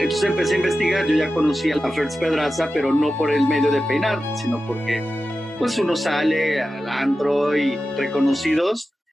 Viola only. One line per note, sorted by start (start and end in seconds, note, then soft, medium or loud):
0.00 1.68 G#4 medium
2.81 3.80 C#4 soft
3.78 4.25 F#4 medium
4.24 5.60 E4 medium
5.61 6.08 E4 medium
6.06 6.50 F#4 medium
6.52 8.36 F#4 medium
8.35 8.58 E4 soft